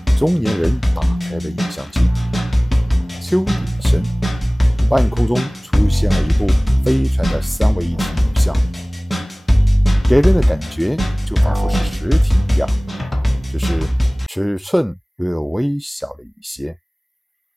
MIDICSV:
0, 0, Header, 1, 3, 480
1, 0, Start_track
1, 0, Tempo, 376176
1, 97, Time_signature, 5, 2, 24, 8
1, 18201, End_track
2, 0, Start_track
2, 0, Title_t, "Upright bass"
2, 0, Program_c, 0, 32
2, 88, Note_on_c, 0, 41, 97
2, 722, Note_off_c, 0, 41, 0
2, 819, Note_on_c, 0, 41, 77
2, 1029, Note_off_c, 0, 41, 0
2, 1059, Note_on_c, 0, 41, 77
2, 1298, Note_on_c, 0, 53, 86
2, 1317, Note_off_c, 0, 41, 0
2, 2139, Note_off_c, 0, 53, 0
2, 2501, Note_on_c, 0, 34, 108
2, 3132, Note_off_c, 0, 34, 0
2, 3221, Note_on_c, 0, 34, 76
2, 3432, Note_off_c, 0, 34, 0
2, 3461, Note_on_c, 0, 34, 85
2, 3672, Note_off_c, 0, 34, 0
2, 3703, Note_on_c, 0, 41, 100
2, 4334, Note_off_c, 0, 41, 0
2, 4418, Note_on_c, 0, 34, 80
2, 4842, Note_off_c, 0, 34, 0
2, 4910, Note_on_c, 0, 34, 102
2, 5539, Note_off_c, 0, 34, 0
2, 5627, Note_on_c, 0, 34, 74
2, 5838, Note_off_c, 0, 34, 0
2, 5868, Note_on_c, 0, 34, 80
2, 6112, Note_on_c, 0, 46, 89
2, 6131, Note_off_c, 0, 34, 0
2, 6950, Note_off_c, 0, 46, 0
2, 7315, Note_on_c, 0, 29, 110
2, 7942, Note_off_c, 0, 29, 0
2, 8032, Note_on_c, 0, 29, 76
2, 8241, Note_off_c, 0, 29, 0
2, 8274, Note_on_c, 0, 29, 72
2, 8482, Note_off_c, 0, 29, 0
2, 8511, Note_on_c, 0, 36, 95
2, 9140, Note_off_c, 0, 36, 0
2, 9229, Note_on_c, 0, 29, 75
2, 9649, Note_off_c, 0, 29, 0
2, 9713, Note_on_c, 0, 29, 94
2, 10340, Note_off_c, 0, 29, 0
2, 10428, Note_on_c, 0, 29, 75
2, 10639, Note_off_c, 0, 29, 0
2, 10666, Note_on_c, 0, 29, 72
2, 10905, Note_on_c, 0, 41, 87
2, 10924, Note_off_c, 0, 29, 0
2, 11744, Note_off_c, 0, 41, 0
2, 12102, Note_on_c, 0, 31, 107
2, 12732, Note_off_c, 0, 31, 0
2, 12820, Note_on_c, 0, 31, 81
2, 13032, Note_off_c, 0, 31, 0
2, 13058, Note_on_c, 0, 31, 72
2, 13271, Note_off_c, 0, 31, 0
2, 13295, Note_on_c, 0, 38, 101
2, 13927, Note_off_c, 0, 38, 0
2, 14021, Note_on_c, 0, 31, 85
2, 14441, Note_off_c, 0, 31, 0
2, 14500, Note_on_c, 0, 31, 97
2, 15129, Note_off_c, 0, 31, 0
2, 15217, Note_on_c, 0, 31, 70
2, 15428, Note_off_c, 0, 31, 0
2, 15458, Note_on_c, 0, 31, 81
2, 15698, Note_on_c, 0, 43, 89
2, 15717, Note_off_c, 0, 31, 0
2, 16537, Note_off_c, 0, 43, 0
2, 16901, Note_on_c, 0, 36, 91
2, 17529, Note_off_c, 0, 36, 0
2, 17616, Note_on_c, 0, 36, 68
2, 17828, Note_off_c, 0, 36, 0
2, 17863, Note_on_c, 0, 36, 73
2, 18201, Note_off_c, 0, 36, 0
2, 18201, End_track
3, 0, Start_track
3, 0, Title_t, "Drums"
3, 88, Note_on_c, 9, 42, 82
3, 92, Note_on_c, 9, 36, 104
3, 216, Note_off_c, 9, 42, 0
3, 220, Note_off_c, 9, 36, 0
3, 339, Note_on_c, 9, 42, 59
3, 466, Note_off_c, 9, 42, 0
3, 579, Note_on_c, 9, 38, 115
3, 579, Note_on_c, 9, 42, 75
3, 707, Note_off_c, 9, 38, 0
3, 707, Note_off_c, 9, 42, 0
3, 816, Note_on_c, 9, 36, 76
3, 821, Note_on_c, 9, 42, 56
3, 944, Note_off_c, 9, 36, 0
3, 949, Note_off_c, 9, 42, 0
3, 1057, Note_on_c, 9, 42, 75
3, 1058, Note_on_c, 9, 36, 92
3, 1184, Note_off_c, 9, 42, 0
3, 1186, Note_off_c, 9, 36, 0
3, 1300, Note_on_c, 9, 36, 73
3, 1304, Note_on_c, 9, 42, 56
3, 1428, Note_off_c, 9, 36, 0
3, 1431, Note_off_c, 9, 42, 0
3, 1535, Note_on_c, 9, 42, 71
3, 1663, Note_off_c, 9, 42, 0
3, 1783, Note_on_c, 9, 42, 51
3, 1911, Note_off_c, 9, 42, 0
3, 2017, Note_on_c, 9, 38, 109
3, 2017, Note_on_c, 9, 42, 69
3, 2145, Note_off_c, 9, 38, 0
3, 2145, Note_off_c, 9, 42, 0
3, 2266, Note_on_c, 9, 38, 29
3, 2266, Note_on_c, 9, 42, 55
3, 2394, Note_off_c, 9, 38, 0
3, 2394, Note_off_c, 9, 42, 0
3, 2493, Note_on_c, 9, 42, 79
3, 2501, Note_on_c, 9, 36, 113
3, 2621, Note_off_c, 9, 42, 0
3, 2629, Note_off_c, 9, 36, 0
3, 2744, Note_on_c, 9, 38, 32
3, 2744, Note_on_c, 9, 42, 59
3, 2872, Note_off_c, 9, 38, 0
3, 2872, Note_off_c, 9, 42, 0
3, 2977, Note_on_c, 9, 38, 108
3, 2977, Note_on_c, 9, 42, 84
3, 3104, Note_off_c, 9, 38, 0
3, 3104, Note_off_c, 9, 42, 0
3, 3223, Note_on_c, 9, 42, 70
3, 3224, Note_on_c, 9, 36, 79
3, 3351, Note_off_c, 9, 42, 0
3, 3352, Note_off_c, 9, 36, 0
3, 3465, Note_on_c, 9, 42, 75
3, 3466, Note_on_c, 9, 36, 100
3, 3592, Note_off_c, 9, 42, 0
3, 3593, Note_off_c, 9, 36, 0
3, 3707, Note_on_c, 9, 36, 71
3, 3709, Note_on_c, 9, 42, 62
3, 3835, Note_off_c, 9, 36, 0
3, 3837, Note_off_c, 9, 42, 0
3, 3945, Note_on_c, 9, 42, 78
3, 4073, Note_off_c, 9, 42, 0
3, 4180, Note_on_c, 9, 42, 56
3, 4308, Note_off_c, 9, 42, 0
3, 4427, Note_on_c, 9, 38, 108
3, 4427, Note_on_c, 9, 42, 77
3, 4555, Note_off_c, 9, 38, 0
3, 4555, Note_off_c, 9, 42, 0
3, 4676, Note_on_c, 9, 42, 57
3, 4804, Note_off_c, 9, 42, 0
3, 4911, Note_on_c, 9, 36, 108
3, 4918, Note_on_c, 9, 42, 81
3, 5039, Note_off_c, 9, 36, 0
3, 5046, Note_off_c, 9, 42, 0
3, 5156, Note_on_c, 9, 42, 56
3, 5283, Note_off_c, 9, 42, 0
3, 5389, Note_on_c, 9, 38, 105
3, 5389, Note_on_c, 9, 42, 82
3, 5517, Note_off_c, 9, 38, 0
3, 5517, Note_off_c, 9, 42, 0
3, 5627, Note_on_c, 9, 42, 59
3, 5754, Note_off_c, 9, 42, 0
3, 5869, Note_on_c, 9, 42, 75
3, 5870, Note_on_c, 9, 36, 98
3, 5997, Note_off_c, 9, 42, 0
3, 5998, Note_off_c, 9, 36, 0
3, 6104, Note_on_c, 9, 42, 53
3, 6109, Note_on_c, 9, 36, 76
3, 6231, Note_off_c, 9, 42, 0
3, 6237, Note_off_c, 9, 36, 0
3, 6344, Note_on_c, 9, 42, 74
3, 6350, Note_on_c, 9, 36, 91
3, 6471, Note_off_c, 9, 42, 0
3, 6477, Note_off_c, 9, 36, 0
3, 6589, Note_on_c, 9, 42, 59
3, 6592, Note_on_c, 9, 36, 71
3, 6716, Note_off_c, 9, 42, 0
3, 6720, Note_off_c, 9, 36, 0
3, 6828, Note_on_c, 9, 38, 106
3, 6828, Note_on_c, 9, 42, 80
3, 6955, Note_off_c, 9, 38, 0
3, 6955, Note_off_c, 9, 42, 0
3, 7078, Note_on_c, 9, 42, 57
3, 7205, Note_off_c, 9, 42, 0
3, 7315, Note_on_c, 9, 42, 74
3, 7316, Note_on_c, 9, 36, 113
3, 7443, Note_off_c, 9, 36, 0
3, 7443, Note_off_c, 9, 42, 0
3, 7560, Note_on_c, 9, 42, 64
3, 7687, Note_off_c, 9, 42, 0
3, 7788, Note_on_c, 9, 38, 108
3, 7788, Note_on_c, 9, 42, 86
3, 7915, Note_off_c, 9, 38, 0
3, 7915, Note_off_c, 9, 42, 0
3, 8037, Note_on_c, 9, 38, 35
3, 8037, Note_on_c, 9, 42, 67
3, 8038, Note_on_c, 9, 36, 82
3, 8165, Note_off_c, 9, 36, 0
3, 8165, Note_off_c, 9, 38, 0
3, 8165, Note_off_c, 9, 42, 0
3, 8274, Note_on_c, 9, 38, 33
3, 8274, Note_on_c, 9, 42, 80
3, 8275, Note_on_c, 9, 36, 99
3, 8401, Note_off_c, 9, 38, 0
3, 8401, Note_off_c, 9, 42, 0
3, 8403, Note_off_c, 9, 36, 0
3, 8504, Note_on_c, 9, 42, 64
3, 8513, Note_on_c, 9, 36, 74
3, 8631, Note_off_c, 9, 42, 0
3, 8641, Note_off_c, 9, 36, 0
3, 8753, Note_on_c, 9, 38, 30
3, 8753, Note_on_c, 9, 42, 74
3, 8881, Note_off_c, 9, 38, 0
3, 8881, Note_off_c, 9, 42, 0
3, 8987, Note_on_c, 9, 42, 53
3, 9114, Note_off_c, 9, 42, 0
3, 9228, Note_on_c, 9, 38, 104
3, 9228, Note_on_c, 9, 42, 69
3, 9355, Note_off_c, 9, 38, 0
3, 9355, Note_off_c, 9, 42, 0
3, 9470, Note_on_c, 9, 42, 51
3, 9598, Note_off_c, 9, 42, 0
3, 9710, Note_on_c, 9, 42, 76
3, 9714, Note_on_c, 9, 36, 106
3, 9838, Note_off_c, 9, 42, 0
3, 9842, Note_off_c, 9, 36, 0
3, 9958, Note_on_c, 9, 42, 55
3, 10086, Note_off_c, 9, 42, 0
3, 10191, Note_on_c, 9, 38, 110
3, 10191, Note_on_c, 9, 42, 74
3, 10319, Note_off_c, 9, 38, 0
3, 10319, Note_off_c, 9, 42, 0
3, 10423, Note_on_c, 9, 42, 62
3, 10429, Note_on_c, 9, 36, 84
3, 10551, Note_off_c, 9, 42, 0
3, 10557, Note_off_c, 9, 36, 0
3, 10666, Note_on_c, 9, 42, 74
3, 10670, Note_on_c, 9, 36, 104
3, 10793, Note_off_c, 9, 42, 0
3, 10797, Note_off_c, 9, 36, 0
3, 10901, Note_on_c, 9, 42, 57
3, 10906, Note_on_c, 9, 36, 74
3, 11029, Note_off_c, 9, 42, 0
3, 11034, Note_off_c, 9, 36, 0
3, 11146, Note_on_c, 9, 42, 70
3, 11273, Note_off_c, 9, 42, 0
3, 11389, Note_on_c, 9, 42, 56
3, 11517, Note_off_c, 9, 42, 0
3, 11619, Note_on_c, 9, 38, 101
3, 11619, Note_on_c, 9, 42, 86
3, 11746, Note_off_c, 9, 38, 0
3, 11746, Note_off_c, 9, 42, 0
3, 11862, Note_on_c, 9, 42, 60
3, 11989, Note_off_c, 9, 42, 0
3, 12098, Note_on_c, 9, 42, 78
3, 12104, Note_on_c, 9, 36, 103
3, 12225, Note_off_c, 9, 42, 0
3, 12232, Note_off_c, 9, 36, 0
3, 12333, Note_on_c, 9, 42, 66
3, 12461, Note_off_c, 9, 42, 0
3, 12577, Note_on_c, 9, 38, 107
3, 12577, Note_on_c, 9, 42, 91
3, 12704, Note_off_c, 9, 38, 0
3, 12704, Note_off_c, 9, 42, 0
3, 12819, Note_on_c, 9, 42, 64
3, 12821, Note_on_c, 9, 36, 80
3, 12947, Note_off_c, 9, 42, 0
3, 12949, Note_off_c, 9, 36, 0
3, 13055, Note_on_c, 9, 42, 80
3, 13062, Note_on_c, 9, 36, 104
3, 13182, Note_off_c, 9, 42, 0
3, 13189, Note_off_c, 9, 36, 0
3, 13299, Note_on_c, 9, 42, 60
3, 13302, Note_on_c, 9, 36, 77
3, 13426, Note_off_c, 9, 42, 0
3, 13429, Note_off_c, 9, 36, 0
3, 13540, Note_on_c, 9, 38, 31
3, 13540, Note_on_c, 9, 42, 78
3, 13668, Note_off_c, 9, 38, 0
3, 13668, Note_off_c, 9, 42, 0
3, 13779, Note_on_c, 9, 42, 56
3, 13906, Note_off_c, 9, 42, 0
3, 14014, Note_on_c, 9, 38, 97
3, 14014, Note_on_c, 9, 42, 74
3, 14142, Note_off_c, 9, 38, 0
3, 14142, Note_off_c, 9, 42, 0
3, 14260, Note_on_c, 9, 42, 56
3, 14388, Note_off_c, 9, 42, 0
3, 14490, Note_on_c, 9, 42, 70
3, 14500, Note_on_c, 9, 36, 104
3, 14617, Note_off_c, 9, 42, 0
3, 14627, Note_off_c, 9, 36, 0
3, 14738, Note_on_c, 9, 42, 56
3, 14865, Note_off_c, 9, 42, 0
3, 14972, Note_on_c, 9, 38, 110
3, 14972, Note_on_c, 9, 42, 81
3, 15099, Note_off_c, 9, 38, 0
3, 15099, Note_off_c, 9, 42, 0
3, 15220, Note_on_c, 9, 42, 61
3, 15348, Note_off_c, 9, 42, 0
3, 15454, Note_on_c, 9, 42, 82
3, 15461, Note_on_c, 9, 36, 104
3, 15581, Note_off_c, 9, 42, 0
3, 15588, Note_off_c, 9, 36, 0
3, 15698, Note_on_c, 9, 38, 31
3, 15698, Note_on_c, 9, 42, 60
3, 15701, Note_on_c, 9, 36, 76
3, 15825, Note_off_c, 9, 38, 0
3, 15825, Note_off_c, 9, 42, 0
3, 15828, Note_off_c, 9, 36, 0
3, 15936, Note_on_c, 9, 42, 77
3, 15942, Note_on_c, 9, 36, 95
3, 16064, Note_off_c, 9, 42, 0
3, 16070, Note_off_c, 9, 36, 0
3, 16180, Note_on_c, 9, 42, 59
3, 16182, Note_on_c, 9, 36, 73
3, 16307, Note_off_c, 9, 42, 0
3, 16310, Note_off_c, 9, 36, 0
3, 16427, Note_on_c, 9, 38, 56
3, 16555, Note_off_c, 9, 38, 0
3, 16585, Note_on_c, 9, 45, 70
3, 16713, Note_off_c, 9, 45, 0
3, 16741, Note_on_c, 9, 43, 93
3, 16869, Note_off_c, 9, 43, 0
3, 16904, Note_on_c, 9, 36, 91
3, 16906, Note_on_c, 9, 42, 74
3, 17031, Note_off_c, 9, 36, 0
3, 17034, Note_off_c, 9, 42, 0
3, 17143, Note_on_c, 9, 42, 60
3, 17271, Note_off_c, 9, 42, 0
3, 17386, Note_on_c, 9, 38, 97
3, 17386, Note_on_c, 9, 42, 73
3, 17514, Note_off_c, 9, 38, 0
3, 17514, Note_off_c, 9, 42, 0
3, 17623, Note_on_c, 9, 36, 69
3, 17624, Note_on_c, 9, 38, 30
3, 17624, Note_on_c, 9, 42, 59
3, 17751, Note_off_c, 9, 36, 0
3, 17751, Note_off_c, 9, 38, 0
3, 17751, Note_off_c, 9, 42, 0
3, 17863, Note_on_c, 9, 36, 85
3, 17864, Note_on_c, 9, 42, 68
3, 17991, Note_off_c, 9, 36, 0
3, 17992, Note_off_c, 9, 42, 0
3, 18105, Note_on_c, 9, 38, 30
3, 18105, Note_on_c, 9, 42, 53
3, 18201, Note_off_c, 9, 38, 0
3, 18201, Note_off_c, 9, 42, 0
3, 18201, End_track
0, 0, End_of_file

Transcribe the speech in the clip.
中年人打开了影像机。啾的一声，半空中出现了一部飞船的三维一体影像，给人的感觉就仿佛是实体一样，只是尺寸略微小了一些。